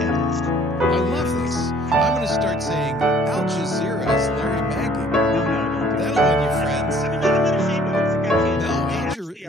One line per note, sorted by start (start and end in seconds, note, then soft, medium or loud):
0.00 0.79 E2 medium
0.00 0.79 E4 soft
0.00 0.78 A4 soft
0.00 0.41 C#5 medium
0.09 0.80 C#3 soft
0.46 0.81 E3 soft
0.80 1.89 E2 soft
0.80 1.89 F#4 soft
0.80 1.88 G#4 soft
0.80 1.60 B4 medium
1.19 1.90 B2 soft
1.55 1.91 E3 soft
1.92 4.03 D2 soft
1.92 2.98 D5 soft
1.92 2.98 F#5 medium
1.92 3.04 A5 medium
2.29 2.99 A2 soft
2.66 4.03 D3 soft
3.01 3.70 A2 soft
3.01 4.04 A4 soft
3.01 4.03 D5 medium
3.01 4.03 F#5 medium
3.36 4.05 F#3 soft
3.71 4.06 A2 soft
4.06 6.13 C#2 soft
4.06 5.09 A4 soft
4.06 5.09 C#5 soft
4.06 4.73 E5 medium
4.41 5.10 A2 soft
4.77 6.14 C#3 soft
5.12 5.80 A2 soft
5.12 6.15 E4 soft
5.12 6.15 A4 soft
5.12 5.88 C#5 medium
5.46 6.15 C#4 soft
5.81 6.16 A2 soft
6.16 8.28 D2 medium
6.16 7.20 A4 medium
6.16 7.20 D5 medium
6.16 7.27 F#5 medium
6.53 7.22 A2 soft
6.88 8.27 D3 soft
7.22 7.93 A2 soft
7.22 8.28 F#4 soft
7.22 8.28 A4 medium
7.22 7.92 D5 medium
7.58 8.29 F#3 soft
7.93 8.30 A2 soft
7.93 8.31 D5 medium
8.30 9.13 E2 medium
8.30 9.13 E4 soft
8.30 9.13 A4 soft
8.30 9.13 C#5 medium
8.69 9.13 C#3 soft
9.04 9.13 E3 soft